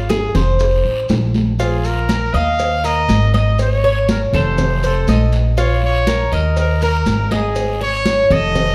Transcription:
Already playing: G#1
0.09 G#4, high bongo, high conga, short guiro, maracas
0.35 F1 C5, high bongo, high conga, low conga, short guiro, maracas
0.59 high bongo, high conga, long guiro, maracas
0.85 A1, high conga
1.09 A#1, high bongo, low bongo, high conga, short guiro, maracas
1.34 high bongo, high conga, short guiro, maracas
1.59 F4 G#4, cowbell, high conga, long guiro, maracas
1.84 A#4, high conga, maracas
2.09 A#4, cowbell, high conga, short guiro, maracas
2.34 D#2 D#5 F5, high conga, short guiro, maracas
2.59 cowbell, high conga, long guiro, maracas
2.84 A#4 D#5, cowbell, high conga, maracas
3.08 G#1, cowbell, high conga, short guiro, maracas
3.34 D#5, cowbell, high conga, short guiro, maracas
3.58 C#5, cowbell, high conga, long guiro, maracas
3.83 C#5, high conga
4.08 A#4, cowbell, high conga, short guiro, maracas
4.33 F1 A4 C5, high conga, low conga, short guiro, maracas
4.58 cowbell, high conga, low conga, long guiro, maracas
4.83 A4 C5, high conga, maracas
5.07 A#1 D#5, cowbell, high conga, short guiro, maracas
5.32 cowbell, short guiro, maracas
5.57 F4 C#5, cowbell, high conga, long guiro, maracas
5.83 C#5, high conga
6.07 A#4, cowbell, high conga, short guiro, maracas
6.32 D#2 A#4 D#5, high conga, short guiro, maracas
6.57 A#4, cowbell, high conga, long guiro, maracas
6.82 A#4, cowbell, high conga, maracas
7.06 G#1, cowbell, high conga, short guiro, maracas
7.31 G#4 D#5, cowbell, high conga, short guiro, maracas
7.55 cowbell, high conga, long guiro, maracas
7.81 C#5, high conga
8.05 cowbell, high conga, short guiro, maracas
8.30 F1 A4 D#5, high conga, low conga, short guiro, maracas
8.55 cowbell, high conga, low conga, long guiro, maracas

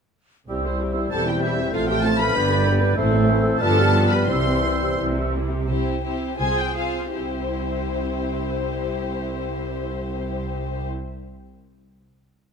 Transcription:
0.48 C2 G3 C4 E4 G4 C5 E6
0.65 E4 C5
0.81 C4 G4
0.97 E4 C5
1.11 E1 E2 C4 E4 G4 A4 A5 G6
1.27 C4 E4 G4 G5
1.43 E4 G4 E5
1.58 C4 E4
1.73 A1 A2 F3 A3 F4 F5 F6
1.89 C4 G4 A4 G5
2.04 A3 F4 A4 A5
2.19 C4 A4 B4 B5
2.35 G1 G2 D3 G3 B3 D4 G4 D5 G6
2.50 D4 B4
2.67 B3 G4
2.82 D4 B4
2.97 A1 A2 E3 A3 C4 E4 C5 E6
3.13 C4 A4
3.30 A3 E4
3.45 C4 A4
3.61 G1 G2 F3 G3 B3 D4 F4 A4 B4 A5 F6
3.78 B3 G4
3.95 D4 F4
4.11 B3 G4 B4 B5
4.28 C2 C3 E3 G3 C4 E4 C5 C6 E6
4.46 C4 G4
4.64 G3 E4
4.82 C4 G4
4.99 C2 C3 G3 E4
5.17 C4 G4
5.35 G3 E4
5.52 C4 G4
5.70 C2 C4 E4 G4 C5
6.04 C4 E4 G4 C5
6.39 C2 C4 F4 G#4 C5 G#5
6.59 G5
6.77 C4 F4 G#4 C5 F5
7.15 C2 C4 E4 G4 C5

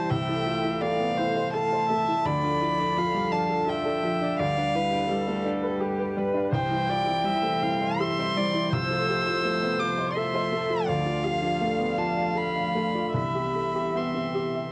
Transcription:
Already playing: E3 G3 A3 C4 E4 F4 G4 C5 G5 A5
0.09 C2 A3 A4 E5 G5
0.27 E4 A4
0.45 F4 A4
0.64 E4
0.81 A3 C5 D5 F5
0.99 B3 F5
1.17 E4 C5
1.36 C5
1.53 A4 F5 A5
1.72 C5
1.89 A3 A4 E5
2.07 E4 E5
2.25 D2 F3 D4 D5 B5
2.43 D4 F4
2.61 E4 F4
2.79 D4
2.96 F3 A4 F5
3.14 G3 D5
3.32 D4 A5
3.50 A4
3.67 F4 E5 G5
3.85 D4 A4
4.03 F3 F4
4.21 D4 D5
4.39 D2 G3 G4 B4 D5 F5
4.57 D4 B4
4.75 E4 B4
4.92 D4 G4
5.08 G3 A4 D5
5.27 A3 F5
5.45 D4 G4
5.62 B4
5.80 G4 B4
5.98 G4 B4
6.17 G3 B4
6.34 D4 F5
6.52 C2 E3 C4 C5 G5
6.70 E4
6.89 E4 F4 D5
7.06 C4 E4
7.24 G3 G4 E5
7.43 A3 C5
7.62 C4 E4 F5
7.80 C5
8.00 E4 G4 E5 C6
8.19 C4 C5
8.36 G3 E4 D5
8.54 E4 C5
8.72 C2 F3 A3 F4 C5 E6
8.90 F4 A4
9.09 G4 A4
9.27 F4
9.45 A3 C5
9.62 B3 E5
9.79 F4 D6
9.98 C5
10.14 A4 E5 C6
10.34 F4 C5
10.52 A3 A4
10.70 F4 E5
10.86 D2 D4 D5 F5
11.06 F4
11.24 F4 G4 F5
11.42 D4 F4
11.61 A3 A4
11.79 B3 D5
11.98 D4 F4 A5
12.17 F5
12.35 F4 A4 B5
12.55 D4 F5
12.75 A3 F4
12.95 F4 D5
13.14 C2 E3 B3 G4 E5 B5
13.34 G4 E5
13.55 A4
13.75 G4
13.95 B3 G4 C6
14.14 C4
14.34 G4
14.55 E5

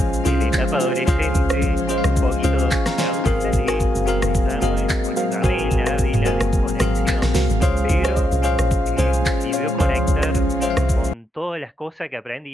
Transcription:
Already playing: A#1 F3 G#3 C#4 F4 G#4 C5 D#5 F5 G#5
0.13 shaker
0.24 C2 C#4 F4 G#4 C5 F5, shaker
0.41 shaker
0.53 kick, clap, shaker
0.68 shaker
0.80 C#4 F4 C5, shaker
0.95 shaker
1.06 C#2 C#4 F4 G#4 C5 F5, kick, shaker
1.22 shaker
1.35 C#2, kick, shaker
1.49 C#4 F4 C5, cross-stick, shaker
1.62 kick, shaker
1.77 A#1, shaker
1.88 C#4 F4 G#4 C5 D#5, shaker
1.98 F5
2.04 C2, cross-stick, shaker
2.17 kick, shaker
2.32 shaker
2.42 C#2 C#4 F4 G#4 C5 F5, shaker
2.59 shaker
2.71 G#5 C#6, kick, clap, shaker
2.86 F5 A#5, cross-stick, snare, shaker
2.98 C#4 F4 C5 D#5 G#5 C6, snare, shaker
3.13 C5 F5, shaker
3.24 G#1 A#2 F#3 A#3 C4 F#4 G#4 A#4 C5 F5, kick, shaker
3.41 shaker
3.53 G#1, kick, shaker
3.66 C4 F#4 G#4 A#4 C5 F5 G#5, cross-stick, shaker
3.80 kick, shaker
3.95 F#1, shaker
4.06 C4 F#4 G#4 A#4 C5 F5, shaker
4.22 F1, cross-stick, shaker
4.35 kick, shaker
4.50 shaker
4.60 F#1 C4 F#4 G#4 A#4 C5 D#5 F5, shaker
4.77 shaker
4.89 kick, clap, shaker
5.04 shaker
5.16 F#4 A#4 C5 F5, shaker
5.32 shaker
5.42 G#1 C4 F#4 G#4 A#4 C5 F5 G#5, kick, shaker
5.59 shaker
5.71 G#1, kick, shaker
5.86 F#4 A#4 C5 F5, cross-stick, shaker
5.98 kick, shaker
6.13 F1, mid tom, shaker
6.24 A#3 F#4 G#4 A#4 C5 F5 G#5, shaker
6.31 C4
6.41 F#1, cross-stick, shaker
6.53 kick, shaker
6.68 shaker
6.79 G#1 C4 F#4 G#4 A#4 C5 F5, cross-stick, shaker
6.95 shaker
7.07 kick, clap, shaker
7.22 A#1, cross-stick, snare, shaker
7.34 C2 F#4 A#4 C5 F5, snare, open hi-hat, shaker
7.50 G#1, shaker
7.60 C#2 F3 G#3 C#4 F4 G#4 C5 C#5 F5, kick, shaker
7.77 shaker
7.89 C#2, kick, shaker
8.03 C#4 F4 G#4 C5 C#5 D#5 F5, cross-stick, shaker
8.17 kick, shaker
8.32 C2, shaker
8.42 C#4 F4 G#4 C5 C#5 F5, shaker
8.59 A#1, cross-stick, shaker
8.71 kick, shaker
8.86 shaker
8.97 C2 C#4 F4 G#4 C5 C#5 F5 G#5, shaker
9.13 shaker
9.26 kick, clap, shaker
9.41 shaker
9.53 C5 C#5 F5, shaker
9.68 shaker
9.79 C#2 C#4 F4 G#4 C5 C#5 F5, kick, shaker
9.95 shaker
10.08 C#2, kick, shaker
10.22 C5 C#5 F5, cross-stick, shaker
10.35 kick, shaker
10.50 A#1, shaker
10.60 C#4 F4 G#4 C5 C#5 E5 F5, shaker
10.70 F5
10.77 C2, cross-stick, shaker
10.89 kick, shaker
11.04 shaker

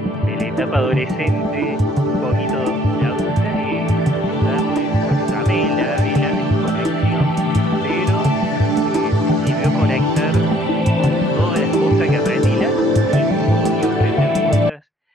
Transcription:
Already playing: E3 A3 D4 G4 A4
0.05 G3
0.23 A2
0.40 A3, closed hi-hat, low woodblock
0.57 E4, closed hi-hat
0.75 A2
0.92 D3, low woodblock
1.10 G3, closed hi-hat
1.27 A2, closed hi-hat
1.44 A3, low woodblock
1.62 E4
1.79 A2, closed hi-hat
1.96 D3, closed hi-hat, low woodblock
2.14 G3
2.32 A2
2.49 A3, closed hi-hat, low woodblock
2.66 E4, closed hi-hat
2.84 A2
3.01 D3, low woodblock
3.19 G3, closed hi-hat
3.36 A2, closed hi-hat
3.54 A3, low woodblock
3.71 E4
3.88 A2, closed hi-hat
4.06 D3, closed hi-hat, low woodblock
4.24 G3
4.41 A2
4.58 A3, closed hi-hat, low woodblock
4.76 E4, closed hi-hat
4.94 A2
5.11 D3, low woodblock
5.28 G3, closed hi-hat
5.46 A2, closed hi-hat
5.63 A3, low woodblock
5.81 E4
5.98 A2, closed hi-hat
6.15 D3, closed hi-hat, low woodblock
6.33 G3
6.50 A2
6.68 A3, closed hi-hat, low woodblock
6.85 E4, closed hi-hat
7.03 A2
7.20 D3, low woodblock
7.37 G3, closed hi-hat
7.55 A2, closed hi-hat
7.72 A3, low woodblock
7.90 E4
8.07 A2, closed hi-hat
8.24 D3, closed hi-hat, low woodblock
8.42 G3
8.60 A2
8.77 A3, closed hi-hat, low woodblock
8.94 E4, closed hi-hat
9.12 A2
9.29 E3, low woodblock
9.47 D3, closed hi-hat
9.64 D3, closed hi-hat
9.82 A2, low woodblock
9.99 D3
10.16 E3, closed hi-hat
10.34 A2 C5, closed hi-hat
10.51 A3, low woodblock
10.69 E4
10.86 A2, closed hi-hat
11.04 D3, closed hi-hat, low woodblock
11.21 G3
11.39 A2
11.56 A3, closed hi-hat, low woodblock
11.73 E4 G4, closed hi-hat
11.91 A2
12.08 D3 A4, low woodblock
12.26 G3, closed hi-hat
12.43 A2 C5, closed hi-hat
12.61 A3, low woodblock
12.78 E4
12.96 A2, closed hi-hat
13.13 D3 E5, closed hi-hat, low woodblock
13.30 G3 G5
13.48 A2
13.65 A3, closed hi-hat, low woodblock
13.82 E4 F#5, closed hi-hat
14.00 A2
14.17 D3 E5, low woodblock
14.35 G3, closed hi-hat
14.52 A2 D5, closed hi-hat

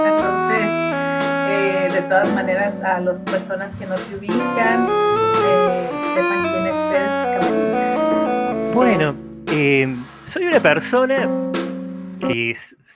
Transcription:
Already playing: A1 G#3 C#4 D#4
0.17 E2, brush sweep, snare
0.22 F#4
0.58 E4
0.92 C#4
1.20 brush sweep, snare, hi-hat pedal
1.89 snare
2.23 G#1 F#3 B3, brush sweep, snare
2.29 D4
3.27 D2, brush sweep, snare, hi-hat pedal
3.96 snare
4.29 C#2 F3, brush sweep, snare
4.35 B3
4.39 D4 F4
4.64 F#4
4.87 G#4
5.16 A4
5.34 brush sweep, snare, hi-hat pedal
5.40 G#4
5.68 B3
5.90 D4
6.03 muted upright bass stroke, snare
6.17 F4
6.37 F#2, brush sweep
6.44 E4
6.71 D#4
6.94 C#4
7.24 B3
7.41 E3 A3, brush sweep, snare, hi-hat pedal
7.46 A3 C#4
7.74 B3
7.96 D#4
8.11 E3 A3 C#4
8.26 B3
8.44 C#2, brush sweep
8.53 A3
8.80 F#3
9.47 brush sweep, snare, hi-hat pedal
10.51 G#1, brush sweep, snare
11.17 F#3
11.23 C4
11.54 brush sweep, snare, hi-hat pedal
12.22 F#3 C4

